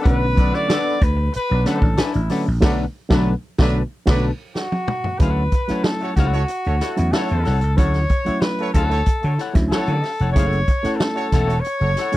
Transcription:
0.02 slap bass B1, reed electric piano C#3 F#3, clean electric guitar D4 A4 B4 F#5, trumpet B4, kick
0.06 reed electric piano A3 C#4, closed hi-hat
0.11 reed electric piano D3
0.35 slap bass B1, horn section B3 A4 D5, muted clean electric guitar stroke, kick, closed hi-hat
0.52 clean electric guitar D4 A4 B4 F#5, horn section E4 C#5 E5, trumpet D5, snare
0.68 horn section B3 A4 D5, clean electric guitar D4 A4 B4 F#5, snare, closed hi-hat
1.00 slap bass D2, trumpet B4, muted clean electric guitar stroke, kick, closed hi-hat
1.17 muted clean electric guitar stroke
1.32 trumpet B4, muted clean electric guitar stroke, muted slap bass stroke, closed hi-hat
1.50 slap bass B1, horn section F#3 D4 B4, muted clean electric guitar stroke
1.65 reed electric piano D3 F#3 A3 C#4, horn section F#3 D4 B4, clean electric guitar D4 A4 B4 F#5, trumpet A4, snare, closed hi-hat
1.81 slap bass A1, muted clean electric guitar stroke, kick
1.97 clean electric guitar D4 A4 B4 G#5, trumpet E4, muted slap bass stroke, snare, closed hi-hat
2.13 slap bass A1, muted clean electric guitar stroke, closed hi-hat
2.29 reed electric piano D3 F#3 A3 C#4, clean electric guitar D4 A4 B4 F#5, snare, open hi-hat
2.46 slap bass A#1, muted clean electric guitar stroke
2.61 slap bass B1, reed electric piano D3 F#3 A3, horn section F#3 D4 B4, clean electric guitar D4 A4 B4 F#5, kick, snare, crash
3.09 slap bass B1, reed electric piano D3 F#3 A3, horn section F#3 D4 B4, clean electric guitar D4 A4 B4 F#5, kick, snare
3.58 slap bass B1, reed electric piano D3 F#3 A3 F#4, horn section F#3 D4 B4, clean electric guitar D4 A4 B4, kick, snare
4.06 slap bass B1, reed electric piano D3 F#3 A3 F#4, horn section F#3 D4 B4, clean electric guitar D4 A4 B4, kick, snare, crash
4.55 trumpet F#4, snare
4.72 high tom
4.88 mid tom
5.04 floor tom
5.19 slap bass D2, reed electric piano F#3 A3 C#4 E4, clean electric guitar E4 A4 C#5 F#5, trumpet B4, kick, closed hi-hat
5.52 muted clean electric guitar stroke, kick, closed hi-hat
5.68 reed electric piano F#3 A3 C#4 E4, clean electric guitar A4 C#5 F#5, muted slap bass stroke, snare, closed hi-hat
5.72 clean electric guitar E4
5.84 trumpet A4, muted clean electric guitar stroke, snare
6.00 horn section A3 F#4 C#5, muted clean electric guitar stroke, closed hi-hat
6.16 slap bass C#2, clean electric guitar E4 A4 C#5 F#5, trumpet F#4, kick, snare, closed hi-hat
6.32 horn section A3 F#4 C#5, muted clean electric guitar stroke, closed hi-hat
6.48 muted clean electric guitar stroke, closed hi-hat
6.64 slap bass D2, horn section A3 F#4 C#5, closed hi-hat
6.80 clean electric guitar E4 A4 C#5 F#5, snare, closed hi-hat
6.96 slap bass E2, reed electric piano F#3 A3 C#4 E4, muted clean electric guitar stroke, closed hi-hat
7.12 horn section A3 F#4 C#5, clean electric guitar E4 A4 C#5 F#5, trumpet A4, snare
7.29 slap bass E2, muted clean electric guitar stroke, closed hi-hat
7.45 slap bass C2, clean electric guitar E4 A4 C#5 F#5, snare, open hi-hat
7.61 slap bass C#2, muted clean electric guitar stroke, closed hi-hat
7.77 slap bass D2, reed electric piano F#3 A3 C#4 E4, clean electric guitar E4 A4 C#5 F#5, trumpet C#5, kick, closed hi-hat
7.94 snare, closed hi-hat
8.09 muted clean electric guitar stroke, kick, closed hi-hat
8.25 reed electric piano F#3 A3 C#4 E4, clean electric guitar E4 A4 C#5 F#5, muted slap bass stroke, closed hi-hat
8.41 trumpet B4, muted clean electric guitar stroke, snare
8.58 horn section A3 F#4 C#5, muted clean electric guitar stroke, closed hi-hat
8.74 slap bass D2, clean electric guitar E4 A4 C#5 F#5, trumpet A4, kick, closed hi-hat
8.90 horn section A3 F#4 C#5, muted clean electric guitar stroke, closed hi-hat
9.06 muted slap bass stroke, muted clean electric guitar stroke, kick, closed hi-hat
9.22 slap bass D3, horn section A3 F#4 C#5, closed hi-hat
9.38 clean electric guitar E4 A4 C#5 F#5, snare, closed hi-hat
9.54 slap bass D2, reed electric piano F#3 A3 C#4 E4, kick, snare, closed hi-hat
9.69 horn section A3 F#4 C#5, clean electric guitar E4 A4, trumpet A4, snare
9.73 clean electric guitar C#5 F#5
9.87 slap bass D3, closed hi-hat
10.03 muted clean electric guitar stroke, snare, open hi-hat
10.19 slap bass F1, clean electric guitar A4 C#5 F#5, closed hi-hat
10.23 clean electric guitar E4
10.33 slap bass F#1, reed electric piano A3 C#4 E4 G#4, trumpet C#5, kick, closed hi-hat
10.37 clean electric guitar E4 A4 C#5 F#5
10.52 closed hi-hat
10.68 muted clean electric guitar stroke, kick, closed hi-hat
10.83 reed electric piano A3 C#4 E4 A4, clean electric guitar C#5 F#5, muted slap bass stroke, snare, closed hi-hat
10.87 clean electric guitar E4 A4
10.96 trumpet A4, snare
11.02 muted clean electric guitar stroke
11.15 horn section A3 F#4 C#5, muted clean electric guitar stroke, closed hi-hat
11.32 slap bass E1, clean electric guitar E4 A4 C#5 F#5, kick, snare, closed hi-hat
11.46 horn section A3 F#4 C#5, muted clean electric guitar stroke
11.50 closed hi-hat
11.60 trumpet C#5
11.64 muted clean electric guitar stroke, closed hi-hat
11.80 slap bass F#1, horn section A3 F#4 C#5, closed hi-hat
11.96 clean electric guitar E4 A4, snare, closed hi-hat
12.00 clean electric guitar C#5 F#5
12.12 reed electric piano A3 C#4, closed hi-hat

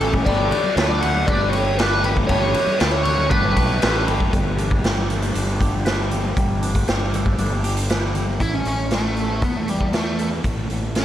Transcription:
Already playing: fingered electric bass A1, clean electric guitar E3, lead electric guitar A4
0.00 clean electric guitar G3 C#4 G4, ride, low conga
0.13 kick, high conga
0.25 fingered electric bass G1, clean electric guitar G3 A3 D4 G4 B4, lead electric guitar D5, kick, ride
0.51 clean electric guitar D4 G4 B4, ride, low conga
0.64 high conga
0.76 fingered electric bass D2, clean electric guitar A3 D4 G4, lead electric guitar C#5, snare, ride
0.80 clean electric guitar B4
0.89 lead electric guitar D5, high conga
1.01 clean electric guitar G4 B4, lead electric guitar F#5, ride, low conga
1.06 clean electric guitar D4
1.14 high conga
1.27 fingered electric bass G1, clean electric guitar G3 A3 D4 G4, lead electric guitar D5, kick, ride, low conga
1.31 clean electric guitar B4
1.51 lead electric guitar C#5, ride
1.78 clean electric guitar A3 D4 G4, lead electric guitar B4, snare, ride
1.82 clean electric guitar B4
2.04 clean electric guitar D4 G4 B4, ride, low conga
2.17 kick
2.27 fingered electric bass G1, clean electric guitar G3 A3 D4 G4, lead electric guitar C#5, kick, ride
2.31 clean electric guitar B4
2.54 clean electric guitar D4 G4 B4, ride, low conga
2.67 high conga
2.79 fingered electric bass D2, clean electric guitar A3 D4 G4 B4, lead electric guitar B4, snare, ride
2.92 lead electric guitar C#5
3.04 clean electric guitar D4 G4 B4, ride, low conga
3.18 high conga
3.29 fingered electric bass G1, clean electric guitar G3 A3 D4 G4 B4, lead electric guitar B4, kick, ride
3.44 high conga
3.57 fingered electric bass B1, kick, ride
3.81 fingered electric bass A1, clean electric guitar A3 D4 G4 B4, snare, ride
4.07 fingered electric bass G1, clean electric guitar D4 G4 B4, ride, low conga
4.20 kick, high conga
4.33 fingered electric bass G1, clean electric guitar G3, kick, closed hi-hat
4.58 clean electric guitar D4, closed hi-hat
4.71 kick
4.84 fingered electric bass G1, clean electric guitar G4, snare, closed hi-hat
4.97 high conga
5.09 clean electric guitar A3, closed hi-hat, low conga
5.22 closed hi-hat
5.34 fingered electric bass G1, clean electric guitar D4, closed hi-hat, high conga
5.59 clean electric guitar G4, kick, closed hi-hat
5.85 clean electric guitar B4, snare, closed hi-hat
6.11 clean electric guitar G4, closed hi-hat, low conga
6.24 high conga
6.37 fingered electric bass G1, clean electric guitar G3, kick, closed hi-hat
6.62 clean electric guitar D4, closed hi-hat
6.75 kick, closed hi-hat
6.88 fingered electric bass G1, clean electric guitar G4, snare, closed hi-hat
7.00 high conga
7.13 clean electric guitar A3, closed hi-hat, low conga
7.26 kick
7.38 fingered electric bass G1, clean electric guitar D4, closed hi-hat, high conga
7.64 clean electric guitar G4, closed hi-hat
7.77 closed hi-hat
7.90 clean electric guitar B4, snare, closed hi-hat
8.14 clean electric guitar G4, closed hi-hat, low conga
8.27 high conga
8.40 fingered electric bass A1, lead electric guitar E4, kick, closed hi-hat
8.54 lead electric guitar C#4
8.65 fingered electric bass A1, lead electric guitar C#4, closed hi-hat
8.91 lead electric guitar A3, snare, closed hi-hat
9.17 closed hi-hat
9.42 fingered electric bass E2, lead electric guitar B3, kick, closed hi-hat
9.57 lead electric guitar A3
9.68 lead electric guitar G3, closed hi-hat
9.81 kick
9.93 lead electric guitar A3, snare, closed hi-hat
10.19 closed hi-hat
10.44 fingered electric bass A1, kick, closed hi-hat
10.70 fingered electric bass A1, closed hi-hat
10.95 lead electric guitar C#4, snare, closed hi-hat

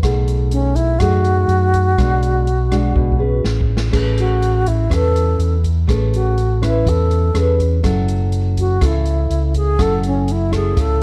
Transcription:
0.02 fingered electric bass B1, nylon-string guitar B2 A3 D#4 G#4, kick, cross-stick, closed hi-hat
0.28 closed hi-hat
0.51 alto flute C#4, closed hi-hat
0.76 alto flute E4, kick, closed hi-hat
0.99 fingered electric bass F#2, nylon-string guitar F#3 A3 D#4 G#4, alto flute F#4, kick, cross-stick, closed hi-hat
1.24 closed hi-hat
1.48 fingered electric bass F#2, closed hi-hat
1.74 kick, closed hi-hat
1.98 fingered electric bass B1, nylon-string guitar B2 G#3 D4 F#4, kick, cross-stick, closed hi-hat
2.23 closed hi-hat
2.47 closed hi-hat
2.71 nylon-string guitar G#3 D4 F#4, kick, cross-stick, closed hi-hat
2.95 fingered electric bass B1, nylon-string guitar B2, kick
3.12 kick
3.19 nylon-string guitar C#4 G#4 B4
3.44 fingered electric bass A1, snare
3.61 kick
3.77 snare
3.91 fingered electric bass A1, nylon-string guitar A3 C#4 G#4 B4, kick, cross-stick, crash
4.18 alto flute F#4, closed hi-hat
4.42 closed hi-hat
4.66 alto flute E4, kick, closed hi-hat
4.90 fingered electric bass E2, nylon-string guitar E3 C#4 B4, alto flute A4, kick, cross-stick, closed hi-hat
5.16 closed hi-hat
5.39 fingered electric bass E2, closed hi-hat
5.64 kick, closed hi-hat
5.87 fingered electric bass A1, nylon-string guitar A3 C#4 G#4 B4, kick, cross-stick, closed hi-hat
6.14 alto flute F#4, closed hi-hat
6.38 closed hi-hat
6.61 nylon-string guitar C#4 B4, alto flute E4, kick, cross-stick, closed hi-hat
6.85 fingered electric bass E2, nylon-string guitar E3, alto flute A4, kick, closed hi-hat
7.11 closed hi-hat
7.34 fingered electric bass E2, nylon-string guitar C#4 G#4 B4, cross-stick, closed hi-hat
7.60 kick, closed hi-hat
7.83 fingered electric bass F#1, nylon-string guitar F#3 C#4 E4 A4, kick, cross-stick, closed hi-hat
8.08 closed hi-hat
8.32 closed hi-hat
8.57 alto flute F#4, kick, closed hi-hat
8.81 fingered electric bass C#2, nylon-string guitar C#3 C#4 E4 A4, kick, cross-stick, closed hi-hat
8.86 alto flute E4
9.05 closed hi-hat
9.30 fingered electric bass C#2, closed hi-hat
9.54 alto flute G#4, kick, closed hi-hat
9.78 fingered electric bass F#1, nylon-string guitar F#3 C#4 E4 A4, alto flute A4, kick, cross-stick, closed hi-hat
10.03 closed hi-hat
10.07 alto flute C#4
10.28 alto flute E4, closed hi-hat
10.51 nylon-string guitar C#4 E4 A4, kick, cross-stick, closed hi-hat
10.56 alto flute G#4
10.76 fingered electric bass C#2, nylon-string guitar C#3, alto flute A4, kick, closed hi-hat

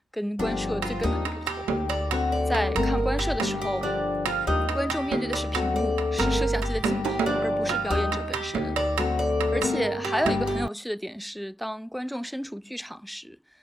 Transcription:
0.39 upright bass G1, nylon-string guitar D3 F3 A#3 D4 G4, cuban tres D4
0.82 cuban tres F4, high timbale, low timbale
1.03 upright bass D#2, nylon-string guitar F3 A#3 D4 G4, cuban tres D#4
1.25 muted nylon-string guitar stroke, high timbale
1.46 cuban tres G4, high timbale
1.68 upright bass D2, nylon-string guitar A#3 D#4 G4, low timbale
1.89 cuban tres D5, high timbale
2.11 nylon-string guitar D3 A3 C4 F#4, cuban tres F#4, high timbale
2.32 cuban tres D5
2.55 high timbale, low timbale
2.75 upright bass G1, nylon-string guitar A3 C4 F#4, cuban tres A#4, high timbale
2.98 muted nylon-string guitar stroke
3.19 cuban tres G4, high timbale
3.39 upright bass G1, nylon-string guitar G3 A#3 D4 G4, high timbale, low timbale
3.62 cuban tres G4
3.83 nylon-string guitar D3 F3 A#3 D4 G4, cuban tres D4
4.26 cuban tres F4, high timbale, low timbale
4.47 upright bass D#2, nylon-string guitar F3 A#3 D4 G4, cuban tres D#4
4.69 muted nylon-string guitar stroke, high timbale
4.90 cuban tres G4, high timbale
5.11 upright bass D2, nylon-string guitar A#3 D#4 G4, low timbale
5.33 cuban tres D5, high timbale
5.54 nylon-string guitar D3 A3 C4 F#4, cuban tres F#4, high timbale
5.76 cuban tres D5
5.98 high timbale, low timbale
6.18 upright bass G1, nylon-string guitar A3 C4 F#4, cuban tres A#4, high timbale
6.40 muted nylon-string guitar stroke
6.62 cuban tres G4, high timbale
6.83 upright bass G1, nylon-string guitar G3 A#3 D4 G4, high timbale, low timbale
7.05 cuban tres G4, high timbale
7.19 low timbale
7.26 nylon-string guitar D3 F3 A#3 D4 G4, cuban tres D4
7.69 cuban tres F4, high timbale, low timbale
7.90 upright bass D#2, nylon-string guitar F3 A#3 D4 G4, cuban tres D#4
8.12 muted nylon-string guitar stroke, high timbale
8.33 cuban tres G4, high timbale
8.54 upright bass D2, nylon-string guitar A#3 D#4 G4, low timbale
8.76 cuban tres D5, high timbale
8.97 nylon-string guitar D3 A3 C4 F#4, cuban tres F#4, high timbale
9.19 cuban tres D5
9.41 high timbale, low timbale
9.61 upright bass G1, nylon-string guitar A3 C4 F#4, cuban tres A#4, high timbale
9.83 muted nylon-string guitar stroke
10.05 cuban tres G4, high timbale
10.25 upright bass G1, nylon-string guitar G3 A#3 D4 G4, high timbale, low timbale
10.47 cuban tres G4

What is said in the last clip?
跟观摄最根本的不同，在看观摄的时候，观众面对的是屏幕，是摄像机的镜头，而不是表演者本身。而且还有一个很有趣的点是，当观众身处剧场时，